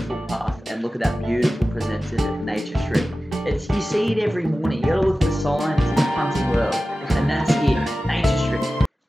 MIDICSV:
0, 0, Header, 1, 11, 480
1, 0, Start_track
1, 0, Tempo, 757576
1, 1384, Time_signature, 4, 2, 24, 8
1, 5610, End_track
2, 0, Start_track
2, 0, Title_t, "Grand piano"
2, 0, Program_c, 0, 0
2, 3779, Note_on_c, 0, 82, 98
2, 4261, Note_on_c, 0, 79, 89
2, 4275, Note_off_c, 0, 82, 0
2, 4740, Note_on_c, 0, 77, 90
2, 4756, Note_off_c, 0, 79, 0
2, 5195, Note_off_c, 0, 77, 0
2, 5218, Note_on_c, 0, 76, 96
2, 5610, Note_off_c, 0, 76, 0
2, 5610, End_track
3, 0, Start_track
3, 0, Title_t, "Violin section"
3, 0, Program_c, 1, 48
3, 3304, Note_on_c, 1, 67, 77
3, 3305, Note_on_c, 1, 79, 88
3, 4479, Note_off_c, 1, 67, 0
3, 4479, Note_off_c, 1, 79, 0
3, 4497, Note_on_c, 1, 82, 91
3, 4499, Note_on_c, 1, 70, 87
3, 5204, Note_off_c, 1, 82, 0
3, 5205, Note_off_c, 1, 70, 0
3, 5220, Note_on_c, 1, 72, 79
3, 5221, Note_on_c, 1, 84, 92
3, 5610, Note_off_c, 1, 72, 0
3, 5610, Note_off_c, 1, 84, 0
3, 5610, End_track
4, 0, Start_track
4, 0, Title_t, "Clean electric guitar"
4, 0, Program_c, 2, 27
4, 63, Note_on_c, 2, 74, 69
4, 66, Note_on_c, 2, 69, 66
4, 70, Note_on_c, 2, 65, 57
4, 153, Note_off_c, 2, 74, 0
4, 154, Note_off_c, 2, 69, 0
4, 156, Note_off_c, 2, 65, 0
4, 660, Note_on_c, 2, 65, 50
4, 665, Note_on_c, 2, 69, 52
4, 666, Note_on_c, 2, 74, 49
4, 732, Note_off_c, 2, 65, 0
4, 734, Note_off_c, 2, 69, 0
4, 735, Note_off_c, 2, 74, 0
4, 781, Note_on_c, 2, 76, 52
4, 784, Note_on_c, 2, 69, 44
4, 787, Note_on_c, 2, 65, 43
4, 853, Note_off_c, 2, 76, 0
4, 854, Note_off_c, 2, 69, 0
4, 855, Note_off_c, 2, 65, 0
4, 1143, Note_on_c, 2, 65, 72
4, 1147, Note_on_c, 2, 69, 79
4, 1150, Note_on_c, 2, 74, 75
4, 1233, Note_off_c, 2, 65, 0
4, 1235, Note_off_c, 2, 69, 0
4, 1236, Note_off_c, 2, 74, 0
4, 1381, Note_on_c, 2, 67, 58
4, 1385, Note_on_c, 2, 69, 62
4, 1387, Note_on_c, 2, 74, 65
4, 1472, Note_off_c, 2, 67, 0
4, 1474, Note_off_c, 2, 69, 0
4, 1475, Note_off_c, 2, 74, 0
4, 1740, Note_on_c, 2, 76, 51
4, 1744, Note_on_c, 2, 69, 43
4, 1747, Note_on_c, 2, 67, 46
4, 1812, Note_off_c, 2, 76, 0
4, 1814, Note_off_c, 2, 69, 0
4, 1815, Note_off_c, 2, 67, 0
4, 2100, Note_on_c, 2, 67, 65
4, 2104, Note_on_c, 2, 69, 66
4, 2107, Note_on_c, 2, 74, 66
4, 2192, Note_off_c, 2, 67, 0
4, 2194, Note_off_c, 2, 69, 0
4, 2195, Note_off_c, 2, 74, 0
4, 2340, Note_on_c, 2, 67, 70
4, 2343, Note_on_c, 2, 69, 74
4, 2345, Note_on_c, 2, 74, 74
4, 2563, Note_off_c, 2, 67, 0
4, 2564, Note_off_c, 2, 69, 0
4, 2565, Note_off_c, 2, 74, 0
4, 3059, Note_on_c, 2, 67, 51
4, 3062, Note_on_c, 2, 69, 56
4, 3065, Note_on_c, 2, 74, 50
4, 3132, Note_off_c, 2, 67, 0
4, 3133, Note_off_c, 2, 69, 0
4, 3134, Note_off_c, 2, 74, 0
4, 3300, Note_on_c, 2, 65, 69
4, 3305, Note_on_c, 2, 70, 70
4, 3306, Note_on_c, 2, 74, 72
4, 3391, Note_off_c, 2, 65, 0
4, 3394, Note_off_c, 2, 70, 0
4, 3394, Note_off_c, 2, 74, 0
4, 3662, Note_on_c, 2, 74, 57
4, 3667, Note_on_c, 2, 70, 55
4, 3669, Note_on_c, 2, 65, 49
4, 3733, Note_off_c, 2, 74, 0
4, 3735, Note_off_c, 2, 70, 0
4, 3736, Note_off_c, 2, 65, 0
4, 3901, Note_on_c, 2, 74, 66
4, 3906, Note_on_c, 2, 70, 60
4, 3909, Note_on_c, 2, 65, 59
4, 3992, Note_off_c, 2, 74, 0
4, 3994, Note_off_c, 2, 70, 0
4, 3995, Note_off_c, 2, 65, 0
4, 4504, Note_on_c, 2, 65, 50
4, 4507, Note_on_c, 2, 70, 53
4, 4510, Note_on_c, 2, 74, 59
4, 4573, Note_off_c, 2, 65, 0
4, 4575, Note_off_c, 2, 70, 0
4, 4576, Note_off_c, 2, 74, 0
4, 4622, Note_on_c, 2, 76, 50
4, 4626, Note_on_c, 2, 70, 46
4, 4629, Note_on_c, 2, 65, 41
4, 4692, Note_off_c, 2, 76, 0
4, 4694, Note_off_c, 2, 70, 0
4, 4696, Note_off_c, 2, 65, 0
4, 4979, Note_on_c, 2, 65, 67
4, 4983, Note_on_c, 2, 70, 74
4, 4987, Note_on_c, 2, 74, 80
4, 5070, Note_off_c, 2, 65, 0
4, 5072, Note_off_c, 2, 70, 0
4, 5074, Note_off_c, 2, 74, 0
4, 5222, Note_on_c, 2, 58, 85
4, 5225, Note_on_c, 2, 64, 74
4, 5228, Note_on_c, 2, 69, 87
4, 5311, Note_off_c, 2, 58, 0
4, 5313, Note_off_c, 2, 64, 0
4, 5314, Note_off_c, 2, 69, 0
4, 5580, Note_on_c, 2, 70, 56
4, 5584, Note_on_c, 2, 64, 52
4, 5587, Note_on_c, 2, 58, 45
4, 5610, Note_off_c, 2, 58, 0
4, 5610, Note_off_c, 2, 64, 0
4, 5610, Note_off_c, 2, 70, 0
4, 5610, End_track
5, 0, Start_track
5, 0, Title_t, "Tine electric piano"
5, 0, Program_c, 3, 4
5, 0, Control_c, 3, 64, 127
5, 0, Note_on_c, 3, 58, 65
5, 0, Note_on_c, 3, 65, 67
5, 0, Note_on_c, 3, 69, 63
5, 0, Note_on_c, 3, 74, 75
5, 636, Note_off_c, 3, 58, 0
5, 639, Note_off_c, 3, 65, 0
5, 641, Note_off_c, 3, 69, 0
5, 643, Note_off_c, 3, 74, 0
5, 662, Note_on_c, 3, 58, 50
5, 665, Note_on_c, 3, 65, 46
5, 667, Note_on_c, 3, 69, 46
5, 670, Note_on_c, 3, 74, 56
5, 1378, Note_on_c, 3, 53, 61
5, 1382, Note_on_c, 3, 62, 64
5, 1383, Note_off_c, 3, 58, 0
5, 1384, Note_off_c, 3, 65, 0
5, 1386, Note_off_c, 3, 69, 0
5, 1387, Note_off_c, 3, 74, 0
5, 1388, Note_on_c, 3, 67, 62
5, 1392, Note_on_c, 3, 69, 66
5, 1393, Control_c, 3, 64, 0
5, 1509, Control_c, 3, 64, 127
5, 3275, Note_off_c, 3, 53, 0
5, 3277, Note_off_c, 3, 62, 0
5, 3280, Note_off_c, 3, 67, 0
5, 3282, Note_off_c, 3, 69, 0
5, 3297, Note_on_c, 3, 55, 71
5, 3302, Note_on_c, 3, 62, 68
5, 3307, Note_on_c, 3, 65, 62
5, 3311, Note_on_c, 3, 70, 75
5, 3313, Control_c, 3, 64, 0
5, 3413, Control_c, 3, 64, 127
5, 5193, Note_off_c, 3, 55, 0
5, 5195, Note_off_c, 3, 62, 0
5, 5198, Note_off_c, 3, 65, 0
5, 5200, Note_off_c, 3, 70, 0
5, 5214, Note_on_c, 3, 48, 67
5, 5218, Note_on_c, 3, 58, 54
5, 5222, Note_on_c, 3, 62, 55
5, 5225, Note_on_c, 3, 64, 59
5, 5228, Control_c, 3, 64, 0
5, 5230, Note_on_c, 3, 69, 67
5, 5341, Control_c, 3, 64, 127
5, 5610, Note_off_c, 3, 48, 0
5, 5610, Note_off_c, 3, 58, 0
5, 5610, Note_off_c, 3, 62, 0
5, 5610, Note_off_c, 3, 64, 0
5, 5610, Note_off_c, 3, 69, 0
5, 5610, End_track
6, 0, Start_track
6, 0, Title_t, "String section"
6, 0, Program_c, 4, 48
6, 3303, Note_on_c, 4, 58, 76
6, 3304, Note_on_c, 4, 50, 75
6, 3304, Note_on_c, 4, 55, 74
6, 3305, Note_on_c, 4, 65, 94
6, 5202, Note_off_c, 4, 55, 0
6, 5203, Note_off_c, 4, 65, 0
6, 5220, Note_on_c, 4, 64, 90
6, 5221, Note_on_c, 4, 69, 78
6, 5610, Note_off_c, 4, 50, 0
6, 5610, Note_off_c, 4, 58, 0
6, 5610, Note_off_c, 4, 64, 0
6, 5610, Note_off_c, 4, 69, 0
6, 5610, End_track
7, 0, Start_track
7, 0, Title_t, "Horn section"
7, 0, Program_c, 5, 61
7, 3308, Note_on_c, 5, 58, 78
7, 3309, Note_on_c, 5, 50, 82
7, 3309, Note_on_c, 5, 65, 81
7, 4959, Note_off_c, 5, 50, 0
7, 4959, Note_off_c, 5, 58, 0
7, 4959, Note_off_c, 5, 65, 0
7, 5224, Note_on_c, 5, 52, 77
7, 5224, Note_on_c, 5, 62, 77
7, 5224, Note_on_c, 5, 67, 89
7, 5610, Note_off_c, 5, 52, 0
7, 5610, Note_off_c, 5, 62, 0
7, 5610, Note_off_c, 5, 67, 0
7, 5610, End_track
8, 0, Start_track
8, 0, Title_t, "Fingered electric bass"
8, 0, Program_c, 6, 33
8, 0, Note_on_c, 6, 33, 79
8, 399, Note_off_c, 6, 33, 0
8, 665, Note_on_c, 6, 31, 75
8, 860, Note_off_c, 6, 31, 0
8, 1024, Note_on_c, 6, 33, 75
8, 1122, Note_off_c, 6, 33, 0
8, 1145, Note_on_c, 6, 31, 73
8, 1384, Note_off_c, 6, 31, 0
8, 1384, Note_on_c, 6, 29, 92
8, 1579, Note_off_c, 6, 29, 0
8, 1745, Note_on_c, 6, 28, 69
8, 2679, Note_off_c, 6, 28, 0
8, 3065, Note_on_c, 6, 29, 73
8, 3260, Note_off_c, 6, 29, 0
8, 3304, Note_on_c, 6, 31, 90
8, 3499, Note_off_c, 6, 31, 0
8, 3663, Note_on_c, 6, 34, 83
8, 3761, Note_off_c, 6, 34, 0
8, 4026, Note_on_c, 6, 36, 81
8, 4220, Note_off_c, 6, 36, 0
8, 4506, Note_on_c, 6, 38, 94
8, 4700, Note_off_c, 6, 38, 0
8, 4865, Note_on_c, 6, 38, 94
8, 4961, Note_off_c, 6, 38, 0
8, 5099, Note_on_c, 6, 34, 95
8, 5198, Note_off_c, 6, 34, 0
8, 5223, Note_on_c, 6, 36, 92
8, 5418, Note_off_c, 6, 36, 0
8, 5580, Note_on_c, 6, 36, 83
8, 5610, Note_off_c, 6, 36, 0
8, 5610, End_track
9, 0, Start_track
9, 0, Title_t, "Muted clean electric guitar strokes"
9, 185, Note_on_c, 9, 29, 33
9, 248, Note_off_c, 9, 29, 0
9, 303, Note_on_c, 9, 29, 34
9, 366, Note_off_c, 9, 29, 0
9, 423, Note_on_c, 9, 29, 33
9, 487, Note_off_c, 9, 29, 0
9, 543, Note_on_c, 9, 29, 42
9, 606, Note_off_c, 9, 29, 0
9, 1025, Note_on_c, 9, 29, 38
9, 1089, Note_off_c, 9, 29, 0
9, 1263, Note_on_c, 9, 29, 38
9, 1326, Note_off_c, 9, 29, 0
9, 1623, Note_on_c, 9, 29, 32
9, 1687, Note_off_c, 9, 29, 0
9, 1862, Note_on_c, 9, 29, 27
9, 1925, Note_off_c, 9, 29, 0
9, 1981, Note_on_c, 9, 29, 40
9, 2045, Note_off_c, 9, 29, 0
9, 2579, Note_on_c, 9, 29, 30
9, 2643, Note_off_c, 9, 29, 0
9, 2700, Note_on_c, 9, 29, 38
9, 2764, Note_off_c, 9, 29, 0
9, 2820, Note_on_c, 9, 29, 36
9, 2883, Note_off_c, 9, 29, 0
9, 3181, Note_on_c, 9, 29, 43
9, 3245, Note_off_c, 9, 29, 0
9, 3544, Note_on_c, 9, 29, 39
9, 3607, Note_off_c, 9, 29, 0
9, 3783, Note_on_c, 9, 29, 37
9, 3847, Note_off_c, 9, 29, 0
9, 4022, Note_on_c, 9, 29, 37
9, 4085, Note_off_c, 9, 29, 0
9, 4142, Note_on_c, 9, 29, 42
9, 4205, Note_off_c, 9, 29, 0
9, 4264, Note_on_c, 9, 29, 40
9, 4328, Note_off_c, 9, 29, 0
9, 4383, Note_on_c, 9, 29, 34
9, 4446, Note_off_c, 9, 29, 0
9, 4863, Note_on_c, 9, 29, 39
9, 4926, Note_off_c, 9, 29, 0
9, 5101, Note_on_c, 9, 29, 38
9, 5165, Note_off_c, 9, 29, 0
9, 5462, Note_on_c, 9, 29, 37
9, 5525, Note_off_c, 9, 29, 0
9, 5610, End_track
10, 0, Start_track
10, 0, Title_t, "Muted fingered electric bass strokes"
10, 3907, Note_on_c, 9, 29, 43
10, 3970, Note_off_c, 9, 29, 0
10, 4740, Note_on_c, 9, 29, 45
10, 4804, Note_off_c, 9, 29, 0
10, 5610, End_track
11, 0, Start_track
11, 0, Title_t, "Drums"
11, 183, Note_on_c, 9, 42, 64
11, 184, Note_on_c, 9, 64, 68
11, 247, Note_off_c, 9, 42, 0
11, 248, Note_off_c, 9, 64, 0
11, 305, Note_on_c, 9, 36, 67
11, 369, Note_off_c, 9, 36, 0
11, 417, Note_on_c, 9, 42, 76
11, 480, Note_off_c, 9, 42, 0
11, 659, Note_on_c, 9, 42, 63
11, 663, Note_on_c, 9, 62, 41
11, 663, Note_on_c, 9, 64, 60
11, 665, Note_on_c, 9, 36, 70
11, 722, Note_off_c, 9, 42, 0
11, 726, Note_off_c, 9, 62, 0
11, 726, Note_off_c, 9, 64, 0
11, 728, Note_off_c, 9, 36, 0
11, 900, Note_on_c, 9, 63, 61
11, 903, Note_on_c, 9, 42, 79
11, 910, Note_on_c, 9, 38, 103
11, 964, Note_off_c, 9, 63, 0
11, 966, Note_off_c, 9, 42, 0
11, 973, Note_off_c, 9, 38, 0
11, 1025, Note_on_c, 9, 36, 77
11, 1025, Note_on_c, 9, 63, 64
11, 1088, Note_off_c, 9, 36, 0
11, 1088, Note_off_c, 9, 63, 0
11, 1144, Note_on_c, 9, 42, 63
11, 1207, Note_off_c, 9, 42, 0
11, 1270, Note_on_c, 9, 38, 31
11, 1334, Note_off_c, 9, 38, 0
11, 1383, Note_on_c, 9, 42, 68
11, 1384, Note_on_c, 9, 36, 85
11, 1447, Note_off_c, 9, 42, 0
11, 1448, Note_off_c, 9, 36, 0
11, 1623, Note_on_c, 9, 62, 43
11, 1632, Note_on_c, 9, 42, 59
11, 1686, Note_off_c, 9, 62, 0
11, 1695, Note_off_c, 9, 42, 0
11, 1744, Note_on_c, 9, 36, 78
11, 1751, Note_on_c, 9, 38, 31
11, 1808, Note_off_c, 9, 36, 0
11, 1814, Note_off_c, 9, 38, 0
11, 1866, Note_on_c, 9, 63, 63
11, 1867, Note_on_c, 9, 42, 79
11, 1871, Note_on_c, 9, 38, 95
11, 1929, Note_off_c, 9, 63, 0
11, 1930, Note_off_c, 9, 42, 0
11, 1934, Note_off_c, 9, 38, 0
11, 2105, Note_on_c, 9, 42, 58
11, 2107, Note_on_c, 9, 64, 70
11, 2169, Note_off_c, 9, 42, 0
11, 2170, Note_off_c, 9, 64, 0
11, 2225, Note_on_c, 9, 36, 70
11, 2288, Note_off_c, 9, 36, 0
11, 2343, Note_on_c, 9, 36, 77
11, 2353, Note_on_c, 9, 38, 48
11, 2407, Note_off_c, 9, 36, 0
11, 2416, Note_off_c, 9, 38, 0
11, 2474, Note_on_c, 9, 38, 45
11, 2538, Note_off_c, 9, 38, 0
11, 2584, Note_on_c, 9, 48, 54
11, 2584, Note_on_c, 9, 62, 42
11, 2647, Note_off_c, 9, 62, 0
11, 2648, Note_off_c, 9, 48, 0
11, 2704, Note_on_c, 9, 48, 52
11, 2768, Note_off_c, 9, 48, 0
11, 2822, Note_on_c, 9, 63, 61
11, 2885, Note_off_c, 9, 63, 0
11, 2944, Note_on_c, 9, 45, 64
11, 2947, Note_on_c, 9, 63, 64
11, 3007, Note_off_c, 9, 45, 0
11, 3010, Note_off_c, 9, 63, 0
11, 3065, Note_on_c, 9, 43, 89
11, 3129, Note_off_c, 9, 43, 0
11, 3184, Note_on_c, 9, 43, 75
11, 3248, Note_off_c, 9, 43, 0
11, 3302, Note_on_c, 9, 42, 66
11, 3304, Note_on_c, 9, 36, 94
11, 3366, Note_off_c, 9, 42, 0
11, 3368, Note_off_c, 9, 36, 0
11, 3540, Note_on_c, 9, 62, 43
11, 3550, Note_on_c, 9, 42, 67
11, 3604, Note_off_c, 9, 62, 0
11, 3613, Note_off_c, 9, 42, 0
11, 3664, Note_on_c, 9, 36, 84
11, 3670, Note_on_c, 9, 38, 35
11, 3727, Note_off_c, 9, 36, 0
11, 3733, Note_off_c, 9, 38, 0
11, 3782, Note_on_c, 9, 63, 63
11, 3785, Note_on_c, 9, 42, 93
11, 3789, Note_on_c, 9, 38, 110
11, 3846, Note_off_c, 9, 63, 0
11, 3848, Note_off_c, 9, 42, 0
11, 3853, Note_off_c, 9, 38, 0
11, 4023, Note_on_c, 9, 64, 72
11, 4025, Note_on_c, 9, 42, 75
11, 4086, Note_off_c, 9, 64, 0
11, 4088, Note_off_c, 9, 42, 0
11, 4145, Note_on_c, 9, 36, 79
11, 4208, Note_off_c, 9, 36, 0
11, 4259, Note_on_c, 9, 42, 77
11, 4322, Note_off_c, 9, 42, 0
11, 4499, Note_on_c, 9, 42, 67
11, 4499, Note_on_c, 9, 62, 50
11, 4499, Note_on_c, 9, 64, 69
11, 4504, Note_on_c, 9, 36, 72
11, 4562, Note_off_c, 9, 42, 0
11, 4562, Note_off_c, 9, 62, 0
11, 4562, Note_off_c, 9, 64, 0
11, 4568, Note_off_c, 9, 36, 0
11, 4737, Note_on_c, 9, 63, 71
11, 4742, Note_on_c, 9, 42, 80
11, 4749, Note_on_c, 9, 38, 117
11, 4800, Note_off_c, 9, 63, 0
11, 4805, Note_off_c, 9, 42, 0
11, 4812, Note_off_c, 9, 38, 0
11, 4864, Note_on_c, 9, 36, 84
11, 4864, Note_on_c, 9, 63, 70
11, 4927, Note_off_c, 9, 36, 0
11, 4927, Note_off_c, 9, 63, 0
11, 4983, Note_on_c, 9, 42, 78
11, 5046, Note_off_c, 9, 42, 0
11, 5222, Note_on_c, 9, 36, 103
11, 5222, Note_on_c, 9, 42, 69
11, 5285, Note_off_c, 9, 36, 0
11, 5285, Note_off_c, 9, 42, 0
11, 5460, Note_on_c, 9, 62, 45
11, 5468, Note_on_c, 9, 42, 70
11, 5523, Note_off_c, 9, 62, 0
11, 5531, Note_off_c, 9, 42, 0
11, 5580, Note_on_c, 9, 36, 86
11, 5610, Note_off_c, 9, 36, 0
11, 5610, End_track
0, 0, End_of_file